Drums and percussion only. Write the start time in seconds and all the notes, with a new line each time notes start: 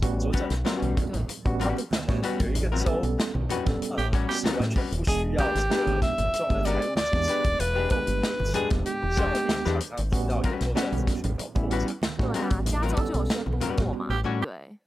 0.02 kick, closed hi-hat, muted conga
0.33 kick, closed hi-hat, high conga
0.50 snare, closed hi-hat
0.66 snare, closed hi-hat, muted conga
0.82 closed hi-hat, high conga
0.97 kick, closed hi-hat, muted conga, low conga
1.14 closed hi-hat, low conga
1.29 closed hi-hat
1.46 kick, closed hi-hat
1.61 closed hi-hat, muted conga
1.78 closed hi-hat
1.91 snare, closed hi-hat, muted conga, high conga
2.08 kick, snare, closed hi-hat
2.23 closed hi-hat, muted conga
2.40 kick, closed hi-hat
2.55 closed hi-hat, low conga
2.86 kick, closed hi-hat, muted conga, high conga
3.03 closed hi-hat
3.19 snare, closed hi-hat
3.35 high conga
3.49 closed hi-hat, low conga
3.66 kick, snare, closed hi-hat, low conga
3.82 closed hi-hat
3.98 closed hi-hat
4.13 kick, closed hi-hat
4.31 snare, closed hi-hat
4.43 snare, closed hi-hat, high conga
4.62 snare, closed hi-hat
4.76 kick, open hi-hat, muted conga
4.92 closed hi-hat
5.07 kick, closed hi-hat, muted conga
5.38 kick, closed hi-hat, high conga
5.55 snare, closed hi-hat
5.71 snare, closed hi-hat
5.87 closed hi-hat, high conga
6.02 kick, snare, closed hi-hat, muted conga, low conga
6.18 closed hi-hat, low conga
6.33 closed hi-hat, muted conga
6.50 kick, closed hi-hat
6.65 closed hi-hat
6.82 closed hi-hat
6.96 snare, closed hi-hat, high conga
7.13 kick, snare, closed hi-hat
7.28 closed hi-hat, muted conga
7.44 kick, closed hi-hat
7.60 closed hi-hat, muted conga
7.90 kick, closed hi-hat, muted conga, high conga
8.07 closed hi-hat
8.23 snare, closed hi-hat
8.40 high conga
8.54 closed hi-hat, muted conga, low conga
8.70 kick, snare, closed hi-hat, low conga
8.86 closed hi-hat, muted conga
9.17 kick, closed hi-hat, muted conga
9.35 snare, closed hi-hat
9.49 snare, closed hi-hat, high conga
9.66 snare
9.80 closed hi-hat, muted conga
9.97 closed hi-hat
10.13 kick, closed hi-hat
10.30 closed hi-hat
10.43 kick, closed hi-hat, high conga
10.60 snare, closed hi-hat
10.77 snare, closed hi-hat
10.92 closed hi-hat, high conga
11.07 kick, snare, closed hi-hat, low conga
11.24 closed hi-hat, low conga
11.39 closed hi-hat, muted conga
11.55 kick, closed hi-hat
11.71 closed hi-hat, muted conga
11.88 closed hi-hat
12.02 snare, closed hi-hat, muted conga, high conga
12.19 kick, snare
12.34 closed hi-hat, muted conga
12.50 kick, closed hi-hat
12.66 closed hi-hat, low conga
12.83 closed hi-hat
12.97 kick, closed hi-hat, muted conga, high conga
13.14 closed hi-hat
13.30 snare, closed hi-hat, muted conga
13.46 high conga
13.61 closed hi-hat, muted conga, low conga
13.77 kick, snare, closed hi-hat, low conga